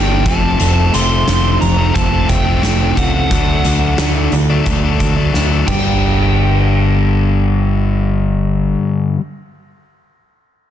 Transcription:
Already playing: G1 G2 D3 G3 A#3 D4 G5
0.08 G3 A#3 D4
0.25 F1 F2 C3 F3 A3 C4 A5, kick, closed hi-hat
0.42 F3 A3 C4
0.59 F1 F2 C3 F3 A3 C4, closed hi-hat
0.93 F1 C3 F3 A3 C4 C6, closed hi-hat
1.26 F1 F2 C3 F3 A3 C4, snare, closed hi-hat
1.43 F3 A3 C4
1.61 F1 F3 A#5, muted overdriven electric guitar stroke, closed hi-hat
1.77 F3 A3 C4
1.95 F1 A3 A5, kick, closed hi-hat
2.11 F3 A3 C4
2.29 F1 F3 G5, kick, closed hi-hat
2.45 F3 A3 C4
2.62 F1 F2 C3 F3 A3 C4, snare, closed hi-hat
2.80 F3 A3 C4
2.97 C#2 C3 F3 A3 C4 F#5, kick, closed hi-hat
3.14 F3 A3 C4
3.31 D2 D3 F#3 A3 D4, kick, closed hi-hat
3.65 D2 D3 F#3 A3 D4, closed hi-hat
3.98 D2 D3 F#3 A3 D4, snare, closed hi-hat
4.16 F#3 A3 D4
4.32 D2 D3, muted overdriven electric guitar stroke, closed hi-hat
4.50 F#3 A3 D4
4.66 D2 A3, kick, closed hi-hat
4.84 F#3 A3 D4
4.99 D2 D3, kick, closed hi-hat
5.17 F#3 A3 D4
5.34 D2 D3 F#3 A3 D4, snare
5.50 F#3 A3 D4
5.66 G1 G2 D3 A#3 D4 G4 G5, kick, crash
5.71 G3

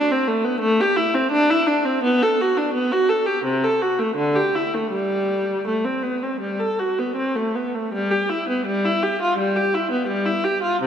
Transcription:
0.11 C4
0.28 A3
0.45 B3
0.60 A3
0.80 G4
0.96 E4
1.15 C4
1.31 D4
1.50 E4
1.67 D4
1.85 C4
2.03 B3
2.23 A4
2.41 F#4
2.58 D4
2.74 B3
2.92 F#4
3.09 A4
3.26 G4
3.44 C3
3.64 A4
3.82 F#4
3.99 A3
4.16 D3
4.36 G4
4.55 E4
4.74 A3
4.90 G3
5.67 A3
5.85 C4
6.03 B3
6.23 C4
6.40 G3
6.60 A4
6.79 F#4
6.99 B3
7.16 C4
7.36 A3
7.55 B3
7.75 A3
7.93 G3
8.11 G4
8.30 E4
8.49 B3
8.66 G3
8.85 E4
9.03 G4
9.22 F4
9.38 G3
9.56 G4
9.74 E4
9.91 B3
10.07 G3
10.26 E4
10.44 G4
10.63 F4
10.82 C3

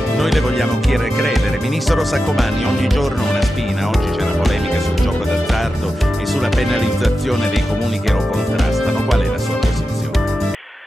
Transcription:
Already playing: C3 G3 A3 C4 D4 G4 A4 C5 D5
0.06 A2 E4 E5, open hi-hat, muted conga
0.19 A2 D4 D5, closed hi-hat
0.32 A1 C4 C5, kick, snare, high conga
0.45 closed hi-hat
0.58 A2, open hi-hat
0.71 A2, closed hi-hat
0.84 A1 B3 B4, kick, closed hi-hat, low conga
0.96 B3 B4, closed hi-hat
1.09 A2 C4 C5, open hi-hat
1.23 closed hi-hat
1.36 A1, kick, snare, high conga
1.48 closed hi-hat, high conga
1.61 A2, open hi-hat
1.74 closed hi-hat, high conga
1.86 G1 D3 G3 D4 E4 D5, kick, closed hi-hat, muted conga
2.00 closed hi-hat
2.13 G2 E4 E5, open hi-hat, muted conga
2.26 G2 D4 D5, closed hi-hat
2.38 G1 C4 C5, kick, snare, high conga
2.51 closed hi-hat
2.65 G2, open hi-hat, low conga
2.78 G2, closed hi-hat
2.90 G1 B3 B4, kick, closed hi-hat, muted conga
3.03 B3 B4, closed hi-hat
3.16 G2 D4 D5, open hi-hat, low conga
3.30 closed hi-hat
3.42 G1, kick, snare, high conga
3.55 closed hi-hat, high conga
3.68 G2, open hi-hat
3.80 closed hi-hat, high conga
3.92 E1 E3 F#3 G#3 D4 F#4 G#4, kick, closed hi-hat, muted conga
4.07 closed hi-hat
4.20 E2 E4 E5, open hi-hat, muted conga
4.33 E2 D4 D5, closed hi-hat
4.45 E1 C4 C5, kick, snare, high conga
4.59 closed hi-hat
4.71 E2, open hi-hat
4.84 E2, closed hi-hat
4.98 E1 B3 B4, kick, closed hi-hat, muted conga, low conga
5.11 B3 B4, closed hi-hat
5.24 E2 D4 D5, open hi-hat
5.37 closed hi-hat
5.49 E1, kick, snare, high conga
5.62 closed hi-hat, high conga
5.75 E2, open hi-hat
5.88 closed hi-hat, high conga
6.00 G1 G3 D4 E4 D5, kick, closed hi-hat, muted conga
6.14 closed hi-hat
6.27 G2 E4 E5, open hi-hat, muted conga
6.40 G2 D4 D5, closed hi-hat
6.52 G1 C4 C5, kick, snare, high conga
6.66 closed hi-hat
6.79 G2, open hi-hat, low conga
6.92 G2, closed hi-hat
7.04 G1 B3 B4, kick, closed hi-hat, muted conga
7.18 B3 B4, closed hi-hat
7.30 G2 D4 D5, open hi-hat, low conga
7.45 closed hi-hat
7.56 G1, kick, snare, high conga
7.69 closed hi-hat, high conga
7.81 G2, open hi-hat
7.95 closed hi-hat
8.06 A1 C3 A3 D4 G4 A4 C5 D5, kick, closed hi-hat, muted conga
8.20 closed hi-hat
8.33 A2 E4 E5, open hi-hat, muted conga
8.47 A2 D4 D5, closed hi-hat
8.59 A1 C4 C5, kick, snare, high conga
8.72 closed hi-hat
8.85 A2, open hi-hat
8.98 A2, closed hi-hat
9.11 A1 B3 B4, kick, closed hi-hat, muted conga, low conga
9.25 B3 B4, closed hi-hat
9.38 A2 C4 C5, open hi-hat
9.51 closed hi-hat
9.63 A1, kick, snare, high conga
9.76 closed hi-hat, high conga
9.88 A2, open hi-hat
10.02 closed hi-hat, high conga
10.13 G1 D3 G3 D4 E4 D5, kick, closed hi-hat, muted conga
10.27 closed hi-hat
10.40 G2 E4 E5, open hi-hat, muted conga

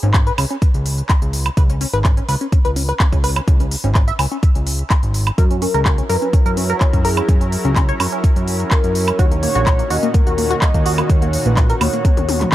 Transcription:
0.03 G#1 C#4, closed hi-hat
0.14 C#4, kick, clap, closed hi-hat
0.27 B4, closed hi-hat
0.38 C#2 C#4, open hi-hat, high woodblock
0.51 C#4, closed hi-hat
0.62 kick, closed hi-hat
0.74 C#2, closed hi-hat
0.86 open hi-hat
0.98 closed hi-hat
1.09 kick, clap, closed hi-hat
1.22 C#2, closed hi-hat
1.33 open hi-hat
1.46 closed hi-hat, high woodblock
1.57 C#2 B4, kick, closed hi-hat
1.70 C#4, closed hi-hat
1.81 C#4, open hi-hat
1.93 G#1 B4, closed hi-hat
2.04 C#4, kick, clap, closed hi-hat
2.17 C#4, closed hi-hat
2.29 C#2 B4, open hi-hat
2.41 C#4, closed hi-hat
2.52 C#4, kick, closed hi-hat
2.65 C#2 B4, closed hi-hat
2.76 C#4, open hi-hat
2.89 B4, closed hi-hat
3.00 C#4, kick, clap, closed hi-hat
3.12 C#2 C#4, kick, closed hi-hat
3.24 B4, open hi-hat
3.36 C#4, closed hi-hat, high woodblock
3.48 C#2 C#4, kick, closed hi-hat
3.60 C#4, closed hi-hat
3.71 open hi-hat
3.84 G#1 C#4, closed hi-hat
3.95 C#4, kick, clap, closed hi-hat
4.08 E5, closed hi-hat
4.19 C#2 C#4, open hi-hat, high woodblock
4.32 C#4, closed hi-hat
4.43 kick, closed hi-hat
4.55 C#2, closed hi-hat
4.67 open hi-hat
4.79 closed hi-hat
4.90 kick, clap, closed hi-hat
5.03 G#1, closed hi-hat
5.14 open hi-hat
5.27 closed hi-hat, high woodblock
5.38 F#2 F#3 C#4 E4 F#4 A#4, kick, closed hi-hat
5.51 C#4, closed hi-hat
5.62 C#4 A#4, open hi-hat
5.74 C#2 A#4, closed hi-hat
5.85 C#4 A#4, kick, clap, closed hi-hat
5.98 C#4, closed hi-hat
6.10 F#2 A#4 B4, open hi-hat
6.22 C#4, closed hi-hat
6.33 C#4 A#4, kick, closed hi-hat
6.46 F#2 A#4, closed hi-hat
6.57 C#4 C#5, open hi-hat
6.70 A#4, closed hi-hat
6.81 C#4, kick, clap, closed hi-hat
6.93 F#2 C#4, kick, closed hi-hat
7.05 G#4 A#4, open hi-hat
7.17 C#4, closed hi-hat, high woodblock
7.29 F#2 C#4, kick, closed hi-hat
7.41 C#4, closed hi-hat
7.52 open hi-hat
7.65 C#2 C#4, closed hi-hat
7.76 C#4, kick, clap, closed hi-hat
7.89 C#5, closed hi-hat
8.00 F#2 C#4, open hi-hat, high woodblock
8.12 C#4, closed hi-hat
8.24 kick, closed hi-hat
8.36 F#2, closed hi-hat
8.48 open hi-hat
8.60 closed hi-hat
8.71 A#4, kick, clap, closed hi-hat
8.84 F#2, closed hi-hat
8.95 open hi-hat
9.08 closed hi-hat, high woodblock
9.19 D#2 A#2 D#3 F#4 C#5, kick, closed hi-hat
9.32 A#3, closed hi-hat
9.43 A#3 C#5, open hi-hat
9.55 A#1 F#4, closed hi-hat
9.66 A#3, kick, clap, closed hi-hat
9.79 A#3, closed hi-hat
9.90 D#2 F#4 D#5, open hi-hat
10.03 A#3, closed hi-hat
10.14 A#3 A#4, kick, closed hi-hat
10.27 D#2 F#4, closed hi-hat
10.38 A#3, open hi-hat
10.51 F#4, closed hi-hat
10.61 A#3 D#5, kick, clap, closed hi-hat
10.74 D#2 A#3, kick, closed hi-hat
10.86 F#4, open hi-hat
10.98 A#3, closed hi-hat, high woodblock
11.10 D#2 A#3 C#5, kick, closed hi-hat
11.22 A#3, closed hi-hat
11.33 open hi-hat
11.46 A#1 A#3 B4, closed hi-hat
11.57 A#3, kick, clap, closed hi-hat
11.70 A#4, closed hi-hat
11.81 D#2 A#3 C#5, open hi-hat, high woodblock
11.93 A#3, closed hi-hat
12.05 kick, closed hi-hat, high tom
12.17 D#2, closed hi-hat, high tom
12.29 open hi-hat, high tom
12.41 clap, closed hi-hat, mid tom

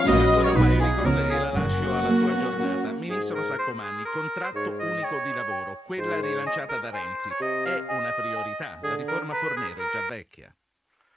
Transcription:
Already playing: C#4
0.06 A#1 A#2 F#3 C#4 F#4 B4 D#5 D#6
0.43 A#4 C#5 C#6
0.55 B1 B2 F#3 D#4 F#4 B4 B5
0.80 F4 G#4 G#5
1.04 C#2 C#3 F3 B3 C#4 F#4 A#4 A#5
1.30 F4 G#4 G#5
1.56 F#1 F#2 F#3 A#3 C#4 F#4 F#5
2.08 F#3 A#3
2.33 B3
2.58 F#3 A#3 C#4
2.84 A#3
3.09 G#2 G#4
3.35 A#4
3.58 C5 C6
3.83 G#4
4.05 A#4 C6
4.44 C5
4.54 G#2 C#5
4.80 D#5
5.02 C#5 G5
5.50 G5
5.98 G#2 C5
6.23 C#5
6.45 D#5 G#5
6.69 A#4
6.92 C5 G#5
7.31 C#5
7.40 C3 D#5
7.66 F5
7.88 D#5 G#5
8.35 G#5
8.83 D3 G#4
9.08 A#4
9.31 B4 A#5
9.57 G#4
9.79 A#4 A#5

